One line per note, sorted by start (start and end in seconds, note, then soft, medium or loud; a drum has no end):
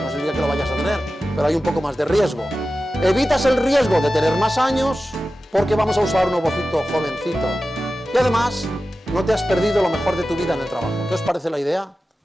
0.00 0.16 E2 medium
0.00 0.20 G3 medium
0.00 0.19 E5 medium
0.18 1.49 F#3 loud
0.18 1.49 D5 loud
0.18 ride medium
0.33 1.03 D2 medium
0.33 0.56 D3 soft
0.33 0.56 A3 medium
0.33 0.56 C4 medium
0.33 0.56 F#4 medium
0.33 0.56 A4 medium
0.33 snare soft
0.33 ride medium
0.63 kick medium
0.77 0.88 D3 medium
0.77 0.89 A3 medium
0.77 0.89 C4 medium
0.77 0.89 F#4 medium
0.77 0.89 A4 medium
0.77 hi-hat pedal soft
0.77 ride medium
0.94 snare soft
1.07 snare soft
1.07 ride soft
1.20 1.91 G1 medium
1.20 1.43 D3 medium
1.20 1.43 G3 medium
1.20 1.43 A#3 medium
1.20 1.43 D4 medium
1.20 1.43 A4 medium
1.20 ride medium
1.64 1.76 D3 medium
1.64 1.76 G3 medium
1.64 1.76 A#3 medium
1.64 1.76 D4 medium
1.64 1.76 A4 medium
1.64 hi-hat pedal medium
1.64 ride medium
1.94 ride soft
2.08 2.78 D2 medium
2.08 2.30 D3 medium
2.08 2.30 F#3 medium
2.08 2.30 A3 medium
2.08 2.31 D4 medium
2.08 2.31 F#4 medium
2.08 ride medium
2.38 2.53 E3 medium
2.38 2.55 E5 medium
2.51 2.63 D3 medium
2.51 2.63 F#3 medium
2.51 2.95 F#3 medium
2.51 2.63 A3 medium
2.51 2.63 D4 medium
2.51 2.64 F#4 medium
2.51 2.97 F#5 medium
2.51 hi-hat pedal medium
2.51 ride medium
2.94 3.64 G1 medium
2.94 3.17 G3 medium
2.94 3.26 B3 medium
2.94 3.17 B3 medium
2.94 3.18 E4 medium
2.94 3.17 G4 medium
2.94 3.26 G5 loud
2.94 ride medium
3.25 3.39 G3 medium
3.25 3.39 F#5 medium
3.38 3.50 G3 medium
3.38 3.51 B3 medium
3.38 3.79 B3 medium
3.38 3.51 E4 medium
3.38 3.51 G4 medium
3.38 3.78 G5 medium
3.38 hi-hat pedal medium
3.38 ride medium
3.67 ride soft
3.76 3.83 A3 medium
3.76 3.83 F#5 medium
3.81 4.52 A1 medium
3.81 4.04 B2 medium
3.81 4.05 E3 medium
3.81 4.05 A3 medium
3.81 5.14 A3 medium
3.81 4.05 C#4 medium
3.81 4.05 A4 medium
3.81 5.13 A5 loud
3.81 ride medium
4.25 4.37 B2 medium
4.25 4.38 E3 medium
4.25 4.38 A3 medium
4.25 4.38 C#4 medium
4.25 4.38 A4 medium
4.25 hi-hat pedal medium
4.25 ride medium
4.69 5.39 E1 medium
4.69 4.92 B2 medium
4.69 4.93 E3 medium
4.69 4.93 A3 medium
4.69 4.93 C#4 medium
4.69 4.93 A4 medium
4.69 ride medium
5.13 5.25 B2 medium
5.13 5.25 E3 medium
5.13 5.26 A3 medium
5.13 5.26 C#4 medium
5.13 5.26 A4 medium
5.13 hi-hat pedal medium
5.13 ride medium
5.43 ride soft
5.57 6.28 F#1 medium
5.57 5.80 C#3 medium
5.57 5.80 E3 medium
5.57 5.80 A3 medium
5.57 5.80 C#4 medium
5.57 5.80 F#4 medium
5.57 ride medium
5.87 6.00 F#3 medium
5.87 6.00 F#5 loud
6.01 6.13 C#3 medium
6.01 6.42 E3 medium
6.01 6.14 E3 medium
6.01 6.13 A3 medium
6.01 6.14 C#4 medium
6.01 6.14 F#4 medium
6.01 6.42 E5 loud
6.01 hi-hat pedal medium
6.01 ride medium
6.45 7.14 E1 medium
6.45 6.67 E3 medium
6.45 6.72 E3 medium
6.45 6.68 B3 medium
6.45 6.68 D4 medium
6.45 6.68 G4 medium
6.45 6.72 D5 medium
6.45 ride medium
6.75 7.20 E3 medium
6.75 7.22 D5 loud
6.88 7.00 E3 medium
6.88 7.00 B3 medium
6.88 7.00 D4 medium
6.88 7.01 G4 medium
6.88 hi-hat pedal medium
6.88 ride medium
7.17 7.35 D3 medium
7.17 7.36 B4 medium
7.17 ride soft
7.32 8.02 B1 medium
7.32 7.55 B2 medium
7.32 7.55 F#3 medium
7.32 7.55 A3 medium
7.32 7.65 A3 medium
7.32 7.55 D4 medium
7.32 7.55 F#4 medium
7.32 7.63 E5 loud
7.32 ride medium
7.62 8.06 D3 medium
7.62 8.05 D5 medium
7.76 7.88 B2 medium
7.76 7.88 F#3 medium
7.76 7.88 A3 medium
7.76 7.88 D4 medium
7.76 7.88 F#4 medium
7.76 hi-hat pedal medium
7.76 ride medium
8.05 8.89 D3 medium
8.05 8.89 B4 medium
8.05 ride soft
8.19 8.89 G1 medium
8.19 8.42 D3 medium
8.19 8.42 F#3 medium
8.19 8.42 B3 medium
8.19 8.43 D4 medium
8.19 8.43 G4 medium
8.19 ride medium
8.63 8.75 D3 medium
8.63 8.75 F#3 medium
8.63 8.75 B3 medium
8.63 8.75 D4 medium
8.63 8.76 G4 medium
8.63 hi-hat pedal medium
8.63 ride medium
8.92 ride soft
9.06 9.77 A1 medium
9.06 9.29 E3 medium
9.06 9.29 G3 medium
9.06 9.29 C#4 medium
9.06 9.30 E4 medium
9.06 9.30 A4 medium
9.06 ride medium
9.35 9.51 G3 medium
9.35 9.51 F#5 medium
9.49 9.61 E3 medium
9.49 9.62 G3 medium
9.49 9.96 G3 medium
9.49 9.62 C#4 medium
9.49 9.62 E4 medium
9.49 9.62 A4 medium
9.49 9.96 E5 loud
9.49 hi-hat pedal medium
9.49 ride medium
9.80 ride soft
9.94 10.64 E1 medium
9.94 10.25 D3 medium
9.94 10.17 E3 medium
9.94 10.17 B3 medium
9.94 10.17 D4 medium
9.94 10.17 G#4 medium
9.94 10.24 D5 loud
9.94 ride medium
10.22 10.69 B2 medium
10.22 10.68 B4 medium
10.38 10.50 E3 medium
10.38 10.50 B3 medium
10.38 10.50 D4 medium
10.38 10.51 G#4 medium
10.38 hi-hat pedal medium
10.38 ride medium
10.67 11.28 E3 medium
10.67 11.28 C#5 medium
10.67 ride soft
10.81 11.28 A1 medium
10.81 11.04 E3 medium
10.81 11.04 G3 medium
10.81 11.04 C#4 medium
10.81 11.05 E4 medium
10.81 11.05 A4 medium
10.81 ride medium
11.10 snare soft